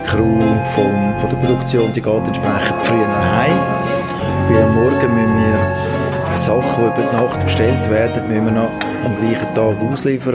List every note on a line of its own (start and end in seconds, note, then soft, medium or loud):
0.00 0.73 C5 medium
0.04 0.34 F1 medium
0.04 1.07 F2 medium
0.04 0.34 F2 medium
0.04 1.85 F3 medium
0.04 1.80 F4 medium
0.04 1.81 C5 medium
0.04 1.85 G#5 medium
0.22 1.24 C3 medium
0.39 0.52 G#3 soft
0.39 1.41 G#3 soft
0.39 0.52 C4 medium
0.39 0.49 C4 medium
0.39 0.48 G#4 medium
0.39 0.48 F5 medium
0.74 0.87 G#3 medium
0.74 0.86 C4 medium
0.74 0.83 C4 medium
0.74 0.82 G#4 medium
0.74 1.76 C5 medium
0.74 0.83 F5 medium
0.92 1.59 F4 soft
1.08 1.37 F1 medium
1.08 1.36 F2 medium
1.08 2.09 F2 medium
1.25 2.12 C3 medium
1.41 1.54 G#3 medium
1.41 2.44 G#3 medium
1.41 1.54 C4 medium
1.41 1.51 C4 medium
1.41 1.50 G#4 medium
1.41 1.51 F5 medium
1.60 1.93 F4 medium
1.76 1.89 G#3 medium
1.76 1.89 C4 medium
1.76 1.85 C4 medium
1.76 1.84 G#4 medium
1.76 2.12 C5 medium
1.76 1.86 F5 medium
1.94 4.20 F4 soft
2.10 2.39 F1 medium
2.10 3.13 F2 medium
2.10 2.39 F2 medium
2.10 4.14 F3 medium
2.10 4.21 F4 medium
2.10 4.15 C#5 medium
2.10 4.15 G#5 medium
2.27 3.30 F3 medium
2.44 2.58 G#3 medium
2.44 3.48 G#3 medium
2.44 2.57 C#4 medium
2.44 2.53 C#4 medium
2.44 2.52 G#4 medium
2.44 2.54 C#5 medium
2.63 2.97 C#4 medium
2.78 2.93 G#3 medium
2.78 2.93 C#4 medium
2.78 2.89 C#4 medium
2.78 2.86 G#4 medium
2.78 3.84 C#5 medium
2.83 2.91 C#5 medium
2.98 3.66 C#4 soft
3.15 3.43 F1 medium
3.15 4.20 F2 medium
3.15 3.43 F2 medium
3.32 4.20 F3 medium
3.48 4.20 G#3 medium
3.48 3.62 G#3 medium
3.48 3.58 C#4 medium
3.48 3.63 C#4 medium
3.48 3.56 G#4 medium
3.48 3.59 C#5 medium
3.67 4.02 C#4 medium
3.85 3.98 G#3 medium
3.85 3.98 C#4 medium
3.85 3.94 C#4 medium
3.85 3.93 G#4 medium
3.85 4.87 C#5 medium
3.85 3.96 C#5 medium
4.03 4.70 C#4 medium
4.18 4.47 F#1 medium
4.18 4.47 F#2 medium
4.18 5.21 F#2 medium
4.18 6.29 F#3 medium
4.18 6.26 C#4 medium
4.18 6.23 C#5 medium
4.18 6.22 A5 medium
4.36 5.37 C#3 medium
4.53 5.55 A3 medium
4.53 4.67 A3 medium
4.53 4.61 C#4 medium
4.53 4.67 C#4 medium
4.53 4.61 A4 medium
4.53 4.62 C#5 medium
4.71 5.04 C#4 medium
4.87 5.00 A3 medium
4.87 4.96 C#4 medium
4.87 5.00 C#4 medium
4.87 4.95 A4 medium
4.87 5.91 C#5 medium
4.87 4.98 C#5 medium
5.05 5.73 C#4 medium
5.22 5.51 F#1 medium
5.22 6.28 F#2 medium
5.22 5.50 F#2 medium
5.39 6.28 C#3 medium
5.55 6.27 A3 medium
5.55 5.69 A3 medium
5.55 5.64 C#4 medium
5.55 5.70 C#4 medium
5.55 5.63 A4 medium
5.55 5.65 C#5 medium
5.75 6.09 C#4 medium
5.92 6.06 A3 medium
5.92 6.00 C#4 medium
5.92 6.06 C#4 medium
5.92 6.00 A4 medium
5.92 6.01 C#5 medium
5.92 6.97 C#5 medium
6.10 6.79 C#4 medium
6.26 6.55 F1 medium
6.26 6.55 F2 medium
6.26 7.34 F2 medium
6.26 7.34 F3 medium
6.26 7.34 C#4 medium
6.26 7.33 C#5 medium
6.26 7.34 G#5 medium
6.44 7.34 F3 medium
6.61 7.34 G#3 medium
6.61 6.75 G#3 medium
6.61 6.69 C#4 medium
6.61 6.75 C#4 medium
6.61 6.69 G#4 medium
6.61 6.70 C#5 soft
6.80 7.15 C#4 soft
6.96 7.10 G#3 medium
6.96 7.10 C#4 medium
6.96 7.06 C#4 medium
6.96 7.04 G#4 soft
6.96 7.05 C#5 medium
6.96 7.34 C#5 medium
7.16 7.34 C#4 soft
7.32 7.62 F#1 medium
7.32 7.62 F#2 medium
7.32 8.46 F#2 medium
7.32 8.43 D#3 medium
7.32 8.43 D#4 medium
7.32 8.43 A#4 medium
7.32 8.44 F#5 medium
7.50 8.46 F#3 soft
7.68 7.76 A#3 soft
7.68 8.46 A#3 soft
7.68 7.83 A#3 soft
7.68 7.82 D#4 soft
7.68 7.76 A#4 medium
7.68 7.76 D#5 soft
7.88 8.25 D#4 soft
8.05 8.14 A#3 soft
8.05 8.20 A#3 soft
8.05 8.19 D#4 soft
8.05 8.13 A#4 soft
8.05 8.46 A#4 soft
8.05 8.14 D#5 soft
8.26 9.03 D#4 soft
8.44 8.77 G#1 medium
8.44 9.61 G#2 medium
8.44 8.77 G#2 medium
8.44 9.94 D#3 medium
8.44 9.94 D#4 soft
8.44 9.94 C5 medium
8.44 9.94 G#5 soft
8.64 9.80 D#3 soft
8.83 8.98 C4 soft
8.83 8.91 C4 soft
8.83 8.98 D#4 soft
8.83 8.92 G#4 soft
8.83 8.92 D#5 soft
9.05 9.43 D#4 soft
9.24 9.38 C4 soft
9.24 9.32 C4 soft
9.24 9.38 D#4 soft
9.24 9.94 G#4 soft
9.24 9.34 G#4 soft
9.24 9.32 D#5 soft
9.44 9.94 D#4 soft
9.62 9.94 G#1 medium
9.62 9.94 G#2 medium
9.81 9.94 D#3 soft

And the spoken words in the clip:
Crew vom, von der Produktion, die geht entsprechend früher nach Hause, weil am Morgen müssen wir die Sachen, die über die Nacht bestellt werden, müssen wir noch am gleichen Tag ausliefern.